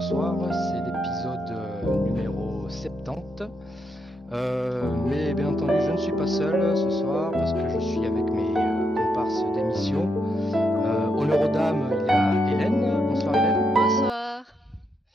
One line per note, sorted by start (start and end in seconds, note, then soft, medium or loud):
0.00 1.91 F2 soft
0.00 0.51 D#5 medium
0.10 1.84 G3 soft
0.10 1.84 C4 soft
0.10 1.84 G4 soft
0.10 1.84 A4 soft
0.50 0.94 F5 medium
0.94 1.87 G5 medium
1.82 4.75 C2 soft
1.82 4.75 D#3 soft
1.82 4.76 D4 soft
1.82 4.76 G4 soft
1.82 4.77 A#4 soft
1.82 4.33 C5 soft
4.81 7.29 E2 soft
5.03 5.39 G4 soft
5.25 5.60 G3 soft
5.48 5.82 E4 soft
5.68 5.91 F#4 soft
5.68 6.52 D5 medium
5.91 6.24 E4 soft
6.13 6.45 G3 soft
6.33 6.65 G4 soft
6.53 6.86 G3 soft
6.53 7.33 C#5 soft
6.73 7.05 E4 soft
6.94 7.25 G4 soft
7.14 7.33 B4 soft
7.33 9.71 E2 soft
7.33 8.56 E5 medium
7.54 7.87 F#4 soft
7.74 8.07 A3 soft
7.96 8.28 E4 soft
8.16 8.36 F#4 soft
8.36 8.68 E4 soft
8.56 8.88 A3 soft
8.56 8.96 F#5 medium
8.78 9.09 F#4 soft
8.97 9.29 A3 soft
8.97 9.75 A5 medium
9.16 9.48 E4 soft
9.36 9.67 F#4 soft
9.56 9.75 C5 soft
9.75 12.07 G2 soft
9.96 10.27 G4 soft
10.16 10.47 A3 soft
10.34 10.67 D4 soft
10.53 10.74 E4 soft
10.53 11.33 E5 medium
10.74 11.06 D4 soft
10.94 11.25 A3 soft
11.13 11.45 G4 soft
11.32 11.64 A3 soft
11.32 12.10 D5 medium
11.52 11.83 D4 soft
11.72 12.03 G4 soft
11.91 12.11 B4 soft
12.09 14.10 G2 medium
12.09 13.32 F#5 medium
12.32 12.64 F#4 soft
12.52 12.84 A3 soft
12.72 13.04 C#4 soft
12.93 13.13 D4 soft
13.13 13.46 C#4 soft
13.34 13.67 A3 soft
13.34 13.75 G5 medium
13.55 13.88 F#4 soft
13.76 14.09 A3 soft
13.76 14.10 B5 medium
13.97 14.10 C#4 soft